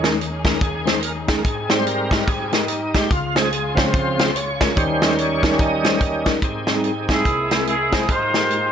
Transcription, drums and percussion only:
0.04 snare loud
0.04 closed hi-hat medium
0.21 closed hi-hat medium
0.45 kick medium
0.45 snare loud
0.45 closed hi-hat medium
0.61 kick loud
0.61 closed hi-hat medium
0.87 snare medium
0.87 closed hi-hat medium
1.03 closed hi-hat medium
1.28 kick medium
1.28 snare loud
1.28 closed hi-hat medium
1.45 kick loud
1.45 closed hi-hat medium
1.70 snare loud
1.70 closed hi-hat medium
1.87 closed hi-hat medium
2.11 kick medium
2.11 snare loud
2.11 closed hi-hat medium
2.28 kick loud
2.28 closed hi-hat medium
2.52 snare medium
2.52 closed hi-hat medium
2.68 closed hi-hat medium
2.94 kick medium
2.94 snare loud
2.94 closed hi-hat medium
3.11 kick loud
3.11 closed hi-hat medium
3.36 snare loud
3.36 closed hi-hat medium
3.52 closed hi-hat medium
3.77 kick medium
3.77 snare loud
3.77 closed hi-hat medium
3.94 kick loud
3.94 closed hi-hat medium
4.19 snare loud
4.19 closed hi-hat medium
4.36 closed hi-hat medium
4.61 kick medium
4.61 snare loud
4.61 closed hi-hat medium
4.77 kick loud
4.77 closed hi-hat medium
5.02 snare loud
5.02 closed hi-hat medium
5.18 closed hi-hat medium
5.43 kick medium
5.43 snare loud
5.43 closed hi-hat medium
5.59 kick loud
5.59 closed hi-hat medium
5.84 snare loud
5.84 closed hi-hat medium
6.01 kick medium
6.01 closed hi-hat medium
6.26 kick medium
6.26 snare loud
6.26 closed hi-hat medium
6.42 kick loud
6.42 closed hi-hat medium
6.67 snare medium
6.67 closed hi-hat medium
6.84 closed hi-hat medium
7.09 kick medium
7.09 snare medium
7.09 closed hi-hat medium
7.25 kick medium
7.25 closed hi-hat medium
7.51 snare medium
7.51 closed hi-hat medium
7.67 closed hi-hat medium
7.92 kick medium
7.92 snare loud
7.92 closed hi-hat medium
8.09 kick medium
8.09 closed hi-hat medium
8.34 snare medium
8.34 closed hi-hat medium
8.50 closed hi-hat medium

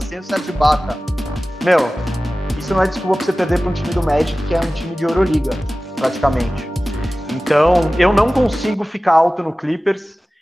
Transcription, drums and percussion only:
0.01 snare medium
0.01 closed hi-hat medium
0.29 snare medium
0.29 closed hi-hat soft
0.37 snare loud
0.37 closed hi-hat medium
0.47 snare medium
0.47 shaker soft
0.65 kick loud
0.65 shaker soft
0.72 snare medium
0.72 closed hi-hat medium
0.90 snare medium
1.08 kick loud
1.08 closed hi-hat medium
1.18 snare medium
1.18 shaker medium
1.26 closed hi-hat soft
1.36 kick medium
1.36 snare soft
1.43 closed hi-hat medium
1.61 snare medium
1.71 closed hi-hat soft
1.79 snare loud
1.79 snare medium
1.79 closed hi-hat medium
1.79 shaker soft
2.07 snare medium
2.14 closed hi-hat medium
2.25 snare medium
2.50 kick loud
2.50 snare medium
2.50 closed hi-hat medium
2.60 shaker medium
2.68 snare soft
2.68 closed hi-hat soft
2.78 kick medium
2.85 closed hi-hat medium
2.96 snare medium
3.14 snare soft
3.14 closed hi-hat soft
3.21 snare loud
3.21 closed hi-hat medium
3.31 shaker soft
3.38 snare medium
3.49 kick loud
3.49 shaker soft
3.56 snare medium
3.56 closed hi-hat medium
3.85 snare medium
3.92 kick loud
3.92 snare soft
3.92 closed hi-hat medium
4.02 shaker medium
4.10 closed hi-hat soft
4.20 kick medium
4.20 snare medium
4.25 snare soft
4.27 snare soft
4.27 closed hi-hat medium
4.31 snare soft
4.33 snare soft
4.38 snare soft
4.55 closed hi-hat soft
4.63 snare loud
4.63 snare medium
4.63 closed hi-hat medium
4.63 shaker soft
4.80 snare medium
4.98 closed hi-hat medium
5.09 snare medium
5.26 snare soft
5.34 kick loud
5.34 closed hi-hat medium
5.44 shaker medium
5.51 snare medium
5.51 closed hi-hat soft
5.62 kick medium
5.69 snare medium
5.69 closed hi-hat medium
5.97 snare medium
5.97 closed hi-hat soft
6.05 snare loud
6.05 closed hi-hat medium
6.15 snare medium
6.15 shaker soft
6.33 kick loud
6.33 shaker soft
6.40 snare medium
6.40 closed hi-hat medium
6.58 snare medium
6.76 kick loud
6.76 closed hi-hat medium
6.86 snare medium
6.86 shaker medium
6.94 closed hi-hat soft
7.04 kick medium
7.04 snare medium
7.12 closed hi-hat medium
7.29 snare medium
7.40 closed hi-hat soft
7.47 snare loud
7.47 snare medium
7.47 closed hi-hat medium
7.47 shaker soft
7.75 snare medium
7.82 closed hi-hat medium
7.93 snare medium
8.18 kick loud
8.18 snare medium
8.18 closed hi-hat medium
8.28 shaker medium
8.35 snare medium
8.35 closed hi-hat soft
8.46 kick medium
8.53 snare medium
8.53 closed hi-hat medium
8.64 snare medium

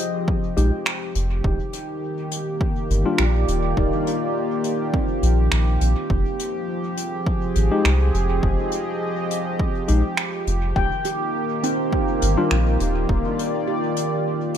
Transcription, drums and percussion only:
0.28 kick loud
0.57 closed hi-hat medium
0.86 finger snap loud
1.15 closed hi-hat medium
1.44 kick loud
1.73 closed hi-hat medium
2.31 closed hi-hat medium
2.61 kick loud
2.90 closed hi-hat medium
3.18 finger snap loud
3.48 closed hi-hat medium
3.77 kick loud
4.07 closed hi-hat medium
4.64 closed hi-hat medium
4.94 kick loud
5.23 closed hi-hat medium
5.52 finger snap loud
5.81 closed hi-hat medium
6.10 kick loud
6.39 closed hi-hat medium
6.97 closed hi-hat medium
7.26 kick loud
7.55 closed hi-hat medium
7.85 finger snap medium
8.14 closed hi-hat medium
8.43 kick loud
8.72 closed hi-hat medium
9.31 closed hi-hat medium
9.60 kick loud
9.88 closed hi-hat medium
10.17 finger snap medium
10.47 closed hi-hat medium
10.76 kick loud
11.04 closed hi-hat medium
11.63 closed hi-hat medium
11.93 kick loud
12.22 closed hi-hat medium
12.51 finger snap medium
12.80 closed hi-hat medium
13.09 kick loud
13.39 closed hi-hat medium
13.96 closed hi-hat medium

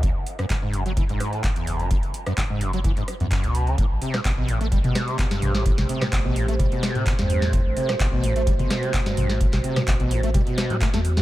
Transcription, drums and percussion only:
0.03 kick loud
0.03 closed hi-hat medium
0.27 open hi-hat loud
0.39 cross-stick medium
0.39 closed hi-hat soft
0.50 kick loud
0.50 clap loud
0.50 closed hi-hat medium
0.73 open hi-hat loud
0.86 closed hi-hat soft
0.97 kick loud
0.97 closed hi-hat medium
1.09 closed hi-hat soft
1.20 cross-stick medium
1.20 open hi-hat loud
1.33 closed hi-hat soft
1.44 kick loud
1.44 clap loud
1.44 closed hi-hat medium
1.56 closed hi-hat soft
1.67 open hi-hat loud
1.80 closed hi-hat soft
1.91 kick loud
1.91 closed hi-hat medium
2.03 closed hi-hat soft
2.14 open hi-hat loud
2.26 cross-stick medium
2.26 closed hi-hat soft
2.37 kick loud
2.37 clap loud
2.37 closed hi-hat medium
2.61 open hi-hat loud
2.73 closed hi-hat soft
2.84 kick loud
2.84 closed hi-hat medium
2.97 closed hi-hat soft
3.08 cross-stick medium
3.08 open hi-hat loud
3.20 closed hi-hat soft
3.31 kick loud
3.31 clap loud
3.31 closed hi-hat medium
3.44 closed hi-hat soft
3.55 open hi-hat medium
3.67 closed hi-hat soft
3.78 kick loud
3.78 closed hi-hat medium
4.02 open hi-hat loud
4.14 cross-stick medium
4.14 snare medium
4.14 closed hi-hat soft
4.25 kick loud
4.25 clap loud
4.25 closed hi-hat medium
4.48 open hi-hat loud
4.61 closed hi-hat soft
4.72 kick loud
4.72 closed hi-hat medium
4.84 closed hi-hat soft
4.84 mid tom medium
4.95 cross-stick medium
4.95 snare medium
4.95 open hi-hat loud
5.08 closed hi-hat soft
5.19 kick medium
5.19 clap loud
5.19 closed hi-hat medium
5.31 snare medium
5.31 closed hi-hat soft
5.42 open hi-hat medium
5.42 mid tom medium
5.55 snare medium
5.55 closed hi-hat soft
5.66 kick loud
5.66 closed hi-hat medium
5.78 snare medium
5.78 closed hi-hat soft
5.78 mid tom medium
5.89 open hi-hat loud
6.01 cross-stick medium
6.01 snare medium
6.01 closed hi-hat soft
6.01 mid tom medium
6.12 kick loud
6.12 clap loud
6.12 closed hi-hat medium
6.36 open hi-hat loud
6.48 closed hi-hat soft
6.59 kick loud
6.59 closed hi-hat medium
6.59 mid tom medium
6.72 closed hi-hat soft
6.83 cross-stick medium
6.83 snare medium
6.83 open hi-hat loud
6.95 closed hi-hat soft
7.06 kick loud
7.06 clap loud
7.06 closed hi-hat medium
7.19 snare medium
7.19 closed hi-hat soft
7.30 open hi-hat medium
7.42 snare medium
7.42 closed hi-hat soft
7.53 kick loud
7.53 closed hi-hat medium
7.77 open hi-hat loud
7.89 cross-stick medium
7.89 snare medium
7.89 closed hi-hat soft
8.00 kick medium
8.00 clap loud
8.00 closed hi-hat medium
8.24 open hi-hat loud
8.36 closed hi-hat medium
8.47 kick loud
8.47 closed hi-hat medium
8.59 closed hi-hat soft
8.59 mid tom medium
8.70 cross-stick medium
8.70 snare medium
8.70 open hi-hat loud
8.83 closed hi-hat soft
8.94 kick medium
8.94 clap loud
8.94 closed hi-hat medium
9.06 snare medium
9.06 closed hi-hat medium
9.17 open hi-hat medium
9.17 mid tom medium
9.30 snare medium
9.30 closed hi-hat soft
9.40 kick loud
9.40 closed hi-hat medium
9.53 snare medium
9.53 clap soft
9.53 closed hi-hat soft
9.53 mid tom medium
9.64 open hi-hat loud
9.76 cross-stick medium
9.76 snare medium
9.76 closed hi-hat soft
9.76 mid tom medium
9.87 kick loud
9.87 clap loud
9.87 closed hi-hat medium
10.00 closed hi-hat soft
10.11 open hi-hat loud
10.23 closed hi-hat medium
10.34 kick loud
10.34 closed hi-hat medium
10.34 mid tom medium
10.47 closed hi-hat soft
10.58 cross-stick medium
10.58 snare medium
10.58 open hi-hat loud
10.70 closed hi-hat soft
10.81 kick loud
10.81 clap loud
10.81 closed hi-hat medium
10.94 snare medium
10.94 closed hi-hat medium
11.05 open hi-hat loud
11.17 snare medium
11.17 closed hi-hat soft

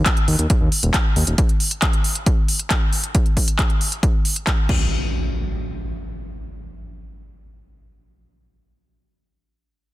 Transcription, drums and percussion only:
0.06 kick loud
0.06 clap loud
0.06 closed hi-hat medium
0.17 closed hi-hat soft
0.28 open hi-hat loud
0.39 closed hi-hat medium
0.50 kick loud
0.50 closed hi-hat medium
0.72 open hi-hat loud
0.83 closed hi-hat medium
0.94 kick loud
0.94 clap loud
0.94 closed hi-hat medium
1.16 open hi-hat medium
1.27 closed hi-hat medium
1.38 kick loud
1.38 closed hi-hat medium
1.49 closed hi-hat soft
1.60 open hi-hat loud
1.71 closed hi-hat medium
1.82 kick loud
1.82 clap loud
1.82 closed hi-hat medium
1.93 closed hi-hat soft
2.04 open hi-hat loud
2.15 closed hi-hat medium
2.26 kick loud
2.26 closed hi-hat medium
2.48 open hi-hat loud
2.59 closed hi-hat medium
2.70 kick loud
2.70 clap loud
2.70 closed hi-hat medium
2.93 open hi-hat medium
3.04 closed hi-hat medium
3.15 kick loud
3.15 closed hi-hat medium
3.26 closed hi-hat soft
3.37 kick medium
3.37 open hi-hat loud
3.48 closed hi-hat soft
3.59 kick loud
3.59 clap loud
3.59 closed hi-hat medium
3.70 closed hi-hat soft
3.81 open hi-hat medium
3.92 closed hi-hat soft
4.03 kick loud
4.03 closed hi-hat medium
4.25 open hi-hat loud
4.36 closed hi-hat soft
4.47 kick loud
4.47 clap loud
4.47 closed hi-hat medium
4.69 kick loud
4.69 crash medium

